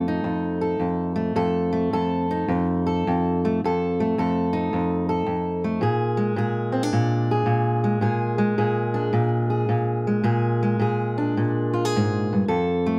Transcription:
Already playing: F2 A3 A4
0.08 D#4
0.24 F2
0.61 A4
0.80 F2
1.16 A3
1.36 F2 A4
1.73 A3
1.93 F2 A4
2.31 D#4
2.48 F2
2.87 A4
3.07 F2
3.45 A3
3.64 F2 A4
4.00 A3
4.18 F2 A4
4.53 D#4
4.73 F2
5.09 A4
5.26 F2
5.64 A3
5.81 A#2 G#4
6.17 G#3
6.36 A#2 G#4
6.72 C4
6.83 D4
6.93 A#2
7.31 G#4
7.46 A#2
7.84 G#3
8.01 A#2 G#4
8.38 G#3
8.58 A#2 G#4
8.94 D4
9.13 A#2
9.50 G#4
9.69 A#2
10.07 G#3
10.24 A#2 G#4
10.63 G#3
10.79 A#2 G#4
11.18 D4
11.37 A#2
11.73 F4
11.85 G#4
11.96 G#2
12.33 G2
12.48 F2 A4
12.86 A3

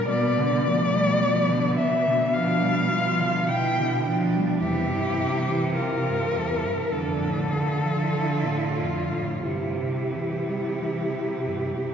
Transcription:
0.09 B2 B3 D5
0.38 D3
0.67 F3 A3
0.95 G3
1.20 F3 B3
1.50 D3
1.77 B2 E5
2.07 D3
2.34 F3 D4 F5
2.62 G3
2.90 F3
2.94 F4
3.21 D3
3.48 B2 E4 G5
3.79 D3
4.06 F3 D4
4.35 G3
4.60 E2 C3 E4 G4
4.92 G2
5.20 C3
5.48 E3
5.75 C3 F4 A#4
6.09 G2
6.36 E2 E4
6.65 G2
6.91 F2 D3 D4 A4
7.23 A2
7.52 D3 F4
7.83 F3
8.15 D3
8.47 A2
8.77 F2 F4
9.13 A2
9.43 G2 C3 E4 G4
9.81 C3
10.14 E3
10.48 G3
10.79 E3
11.13 C3
11.46 G2
11.79 C3

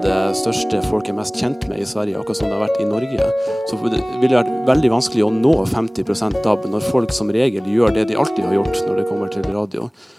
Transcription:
Already playing: C#4 D#4
0.05 F#2 F#4, kick
0.56 A#3
0.84 F#2, kick
1.34 A#3
1.62 F#2, kick
2.12 A#4
2.39 F#2 E5, kick
2.67 C#5
2.93 E5
3.18 F#2 C#5, kick
3.47 A4
3.69 F#4
3.96 F#2 F#4, kick
4.48 A#3
4.75 F#2, kick
5.28 A#3
5.53 F#2, kick
6.05 A#3
6.31 F#2 F#4 C#5, kick
6.83 C#5
7.09 F#2, kick
7.60 F#4
7.87 F#2 E4, kick
8.16 F#4
8.37 A#3
8.41 A4
8.65 F#2 A#4, kick
9.16 F#4
9.43 B2 D#4 F#4, kick

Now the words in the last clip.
det største folk er mest kjent med i Sverige, akkurat som det har vært i Norge. Så det ville vært veldig vanskelig å nå 50% DAB når folk som regel gjør det de alltid har gjort når det kommer til radio.